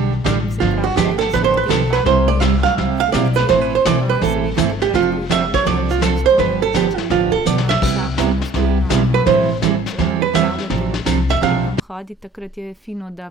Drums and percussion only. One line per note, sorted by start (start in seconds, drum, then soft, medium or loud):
0.25 kick soft
0.25 snare medium
0.25 hi-hat pedal medium
0.61 brush sweep medium
0.61 kick soft
0.61 snare soft
0.97 kick soft
0.97 snare medium
0.97 hi-hat pedal medium
1.21 snare soft
1.33 brush sweep soft
1.33 kick soft
1.33 snare soft
1.70 kick soft
1.70 snare medium
1.70 hi-hat pedal medium
1.94 snare soft
2.06 brush sweep soft
2.06 kick soft
2.06 snare soft
2.41 kick soft
2.41 snare medium
2.41 hi-hat pedal medium
2.65 snare soft
2.78 brush sweep soft
2.78 kick soft
2.78 snare soft
3.14 kick soft
3.14 snare medium
3.14 hi-hat pedal medium
3.37 snare soft
3.49 brush sweep soft
3.49 kick soft
3.49 snare soft
3.85 kick soft
3.85 snare medium
3.85 hi-hat pedal medium
4.21 brush sweep soft
4.21 kick soft
4.21 snare soft
4.58 kick soft
4.58 snare medium
4.58 hi-hat pedal medium
4.82 snare soft
4.94 brush sweep medium
4.94 kick soft
4.94 snare soft
5.30 kick soft
5.30 snare medium
5.30 hi-hat pedal medium
5.54 kick medium
5.54 snare soft
5.66 brush sweep soft
5.66 kick soft
5.66 snare soft
6.02 kick soft
6.02 snare medium
6.02 hi-hat pedal medium
6.38 brush sweep medium
6.38 kick soft
6.38 snare soft
6.74 kick soft
6.74 snare medium
6.74 hi-hat pedal medium
6.98 snare soft
7.10 brush sweep soft
7.10 kick soft
7.10 snare soft
7.46 hi-hat pedal medium
7.58 snare medium
7.70 snare medium
7.82 brush sweep soft
7.82 kick medium
7.82 snare soft
7.82 crash medium
8.18 kick soft
8.18 snare medium
8.18 hi-hat pedal medium
8.42 snare soft
8.54 brush sweep soft
8.54 kick soft
8.54 snare soft
8.90 kick soft
8.90 snare medium
8.90 hi-hat pedal medium
9.26 brush sweep soft
9.26 kick soft
9.26 snare soft
9.62 kick soft
9.62 snare medium
9.62 hi-hat pedal medium
9.86 snare soft
9.98 brush sweep soft
9.98 kick soft
9.98 snare soft
10.34 kick soft
10.34 snare medium
10.34 hi-hat pedal medium
10.58 snare soft
10.70 brush sweep soft
10.70 kick soft
10.70 snare soft
10.94 snare medium
11.06 kick soft
11.06 snare medium
11.06 hi-hat pedal medium
11.30 snare soft
11.42 brush sweep soft
11.42 kick soft
11.42 snare soft